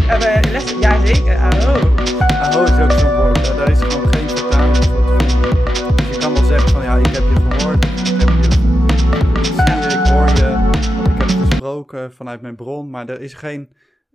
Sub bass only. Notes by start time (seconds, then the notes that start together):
Already playing: B1
0.82 B1
1.83 B1
2.67 B1
2.98 A1
3.21 F#1
3.67 B1
4.51 B1
5.52 B1
6.36 B1
6.67 A1
6.91 B1
7.14 F#1
7.29 E2
7.36 B1
8.21 B1
9.21 B1
10.04 B1
10.36 A1
10.60 F#1
11.05 B1